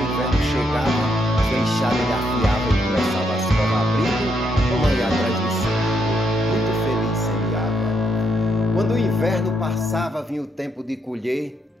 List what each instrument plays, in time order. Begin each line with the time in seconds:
Already playing: picked electric bass B1, overdriven electric guitar B2, tonewheel organ A3 C#4 E4
0.32 picked electric bass D2, overdriven electric guitar D3, kick, open hi-hat
0.85 picked electric bass A1, overdriven electric guitar A2, snare, open hi-hat
1.38 picked electric bass A1, overdriven electric guitar A2, tonewheel organ E3 A3 C#4, kick, open hi-hat
1.90 picked electric bass B1, overdriven electric guitar B2, snare, open hi-hat
2.44 picked electric bass B1, overdriven electric guitar B2, kick, open hi-hat
2.70 picked electric bass G2, overdriven electric guitar G3, kick
2.96 picked electric bass F#2, overdriven electric guitar F#3, snare, open hi-hat
3.50 picked electric bass A1, overdriven electric guitar A2, kick, open hi-hat
4.03 picked electric bass B1, overdriven electric guitar B2, snare, open hi-hat
4.56 picked electric bass B1, overdriven electric guitar B2, kick, open hi-hat
4.84 picked electric bass G2, overdriven electric guitar G3, kick
5.10 picked electric bass F#2, overdriven electric guitar F#3, snare, open hi-hat
5.62 picked electric bass A1, overdriven electric guitar A2 E3 A3 C#4 E4 A4, tonewheel organ A3 E4 C#5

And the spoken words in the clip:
inverno chegava sua enxada ele afiava e começava as covas abrindo, mamãe atrás lhe seguindo, muito feliz semeava. Quando o inverno passava, vinha o tempo de colher,